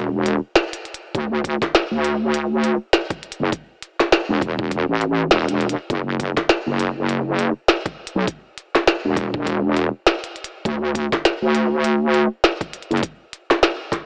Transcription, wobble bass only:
Already playing: E1
1.15 D2
1.91 D2
3.40 F#1
4.29 E1
4.88 A1
5.30 E1
5.90 F#1
6.66 F#1
8.15 B1
9.05 E1
10.65 D2
11.42 D2
12.91 F#1

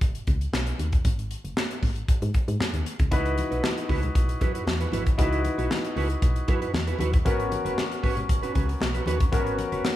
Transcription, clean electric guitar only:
3.11 E4 F#4 B4
3.37 muted clean electric guitar stroke
3.51 E4 F#4 B4
3.77 muted clean electric guitar stroke
3.89 E4 F#4 B4
4.03 muted clean electric guitar stroke
4.15 muted clean electric guitar stroke
4.29 muted clean electric guitar stroke
4.41 E4 F#4 B4
4.54 E4 F#4 B4
4.67 muted clean electric guitar stroke
4.80 E4 F#4 B4
4.92 E4 F#4 B4
5.06 muted clean electric guitar stroke
5.18 E4 F#4 B4
5.44 muted clean electric guitar stroke
5.58 E4 F#4 B4
5.84 muted clean electric guitar stroke
5.96 E4 F#4 B4
6.10 muted clean electric guitar stroke
6.22 muted clean electric guitar stroke
6.36 muted clean electric guitar stroke
6.48 E4 F#4 B4
6.61 E4 F#4 B4
6.87 E4 F#4 B4
6.99 E4 F#4 B4
7.13 muted clean electric guitar stroke
7.25 C#4 F#4 B4
7.51 muted clean electric guitar stroke
7.65 C#4 F#4 B4
7.91 muted clean electric guitar stroke
8.03 C#4 F#4 B4
8.17 muted clean electric guitar stroke
8.29 muted clean electric guitar stroke
8.43 C#4 F#4 B4
8.55 C#4 F#4 B4
8.69 muted clean electric guitar stroke
8.94 C#4 F#4 B4
9.06 C#4 F#4 B4
9.20 muted clean electric guitar stroke
9.32 C#4 F#4 B4
9.58 muted clean electric guitar stroke
9.72 C#4 F#4 B4

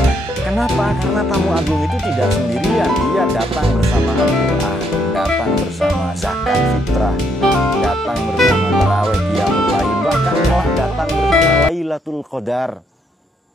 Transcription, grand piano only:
0.08 G5
0.29 B4
0.38 C#5 D5
0.61 A5
0.70 F3 B3 E4 G4
1.03 G3 C4 F4 A4
1.36 F3 B3 E4 G4
1.71 A5
1.90 G5
2.03 F5
2.21 A3 D4 G4 A4 B4
2.36 D5
2.56 G5
2.64 F#3 B3 E4 G#4
2.70 A5
2.85 G3 C4 F4 A4 B5
3.01 C6
3.17 G3 C4 F4 A4
3.62 A3 D4 G4 B4
3.94 C#3 F#3 B3 E4 G#4
4.15 D3 G3 C4 F4 A4
4.48 E3 A3 D4 G4 B4
4.92 E3 A3 D4 G4 B4
5.45 D3 G3 C4 F4 A4
6.54 E3 A3 D4 G4 B4
6.87 D3 G3 C4 F4 A4
7.40 D3 G3 C4 F4 A4
8.38 C3 F3 B3 E4 G4
8.69 D3 G3 C4 F4 A4
9.46 D3 G3 C4 F4 A4
10.31 E3 A3 D4 G4 B4
10.64 D3 G3 C4 F4 A4
11.41 E3 A3 D4 G4 B4

